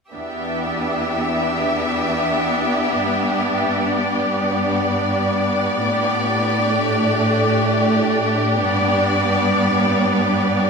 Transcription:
0.14 E2 B3 D4 G4 E5
3.00 G2
3.94 D5
5.82 A2 D4 G4
6.75 A3
8.60 G2 B3 D5

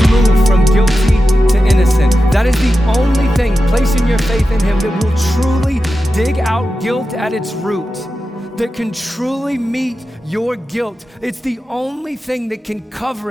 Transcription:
0.05 E1 E3 G3 B3 F#4 B4, kick, closed hi-hat
0.25 closed hi-hat
0.46 closed hi-hat
0.67 closed hi-hat
0.87 snare, closed hi-hat
1.08 E1, kick, closed hi-hat
1.29 closed hi-hat
1.49 G1, closed hi-hat
1.70 A1 A3 C#4 A4 C#5, closed hi-hat
1.91 closed hi-hat
2.12 closed hi-hat
2.32 A1, kick, closed hi-hat
2.53 snare, closed hi-hat
2.74 closed hi-hat
2.94 closed hi-hat
3.15 closed hi-hat
3.36 E1 E3 G3 B3 F#4 B4, kick, closed hi-hat
3.56 closed hi-hat
3.77 closed hi-hat
3.98 closed hi-hat
4.19 snare, closed hi-hat
4.39 E1, kick, closed hi-hat
4.60 closed hi-hat
4.80 closed hi-hat
5.01 D2 D3 F#3 A3 A4, closed hi-hat
5.22 closed hi-hat
5.43 closed hi-hat
5.63 D2, kick, closed hi-hat
5.84 snare, closed hi-hat
6.05 closed hi-hat
6.25 closed hi-hat
6.46 F#2, closed hi-hat
6.67 E3 G3 B3 B4
8.33 A3 C#4 A4 C#5
9.98 G3 B3 F#4 B4
11.63 D3 F#3 A3 A4

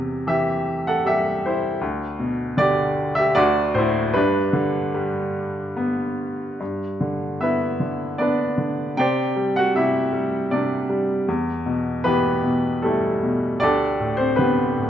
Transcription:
Already playing: E2 C3
0.27 E3 G4 E5
0.87 A4 F#5
1.05 G3 G4 E5
1.46 E4 C5
1.81 D2
2.19 B2
2.57 D3 G4 D5
3.15 G4 E5
3.35 D2 F#4 D5
3.74 A2 E4 C5
4.14 G2 D4 B4
4.53 D3
4.94 G3
5.77 B3
6.60 G2
7.00 D3
7.40 B3 E4 B4 E5
7.80 D3
8.18 B3 D4 B4 D5
8.58 D3
8.97 C3 G4 C5 D5 G5
9.36 G3
9.56 F#4 F#5
9.75 C3 E4 G4 E5
10.13 G3
10.51 C3 D4 G4 D5
10.89 G3
11.28 E2
11.66 B2
12.04 E3 B3 G4 B4
12.43 B2
12.82 G3 A3 E4 A4
13.23 B2
13.60 D2 D4 G4 A4 D5
14.00 A2
14.17 C4 C5
14.36 D3 B3 G4 B4
14.77 A2

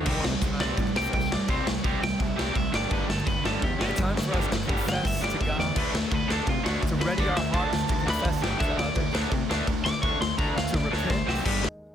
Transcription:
0.06 C2 C3 G3 C4, kick, crash
0.24 C2 C3 G3, snare
0.41 C2 C3 G3, kick, crash
0.60 C2 C3 G3 C4 D5, snare
0.77 A2 C3 G3, kick, crash
0.95 C2 C3 G3 C4 G5, snare
1.13 C2 C3 G3 G5, kick, crash
1.31 C3 G3 D5, snare
1.48 C2 C3 G3 C4 C5, kick, crash
1.66 C2 C3 G3, snare
1.84 C2 C3 G3 C4, kick, crash
2.01 C2 C3 G3 G5, snare
2.19 C2 C3 G3 E5, kick, crash
2.36 C2 C3 G3 C4 D5, snare
2.54 C2 C3 G3 E5, kick, crash
2.72 G1 G2 D3 G3 D5, snare
2.90 G1 G2 D3 G3 B4, kick, crash
3.08 G1 G2 D3 A4, snare
3.26 G1 G2 D3 B4, kick, crash
3.44 G1 G2 D3 G3 A4, snare
3.61 E2 G2 D3 G4, kick, crash
3.78 G1 G2 D3 G3 G4, snare
3.96 G1 G2 D3, kick, crash
4.15 G2 D3, snare
4.32 G1 G2 D3 G3, kick, crash
4.50 G1 G2 D3, snare
4.67 G1 G2 D3 G3, kick, crash
4.86 G1 G2 D3 G5, snare
5.03 G1 G2 D3 E5, kick, crash
5.21 G1 G2 D3 G3 D5, snare
5.39 G1 G2 D3 E5, kick, crash
5.58 E2 G2 D3 D5, snare
5.75 D2 D3 A3 D4 B4, kick, crash
5.93 D2 D3 A3 A4, snare
6.11 D2 D3 A3 B4, kick, crash
6.28 D2 D3 A3 D4, snare
6.33 A4
6.46 C3 D3 A3 F4, kick, crash
6.64 D2 D3 A3 D4 F#4, snare
6.82 D2 D3 A3, kick, crash
6.99 D3 A3 B4, snare
7.17 D2 D3 A3 D4 D5, kick, crash
7.35 D2 D3 A3 E5, snare
7.53 D2 D3 A3 D4 A5, kick, crash
7.70 D2 D3 A3, snare
7.89 D2 D3 A3, kick, crash
8.06 D2 D3 A3 D4, snare
8.10 B5
8.24 D2 D3 A3 A5, kick, crash
8.41 G1 G2 D3 G3 G5, snare
8.59 D2 D3 A3 D4 E5, kick, crash
8.77 D2 D3 A3 D5, snare
8.95 D2 D3 A3, kick, crash
9.13 D2 D3 A3 D4, snare
9.31 C3 D3 A3, kick, crash
9.49 D2 D3 A3 D4, snare
9.67 D2 D3 A3, kick, crash
9.85 D3 A3 D6, snare
10.02 D2 D3 A3 D4 C#6, kick, crash
10.20 D2 D3 A3 C6, snare
10.38 D2 D3 A3 D4 A#5, kick, crash
10.55 D2 D3 A3 F5, snare
10.73 D2 D3 A3 D5, kick, snare
10.91 D2 D3 A3 D4 C#5, snare
11.09 D2 D3 A3 C5, kick, snare
11.27 C2 C3 F#3 G3 C4 F#4 C5, snare
11.44 G1 G2 D3 G3 G4, kick, crash
11.62 G1 G2 D3 G3, snare

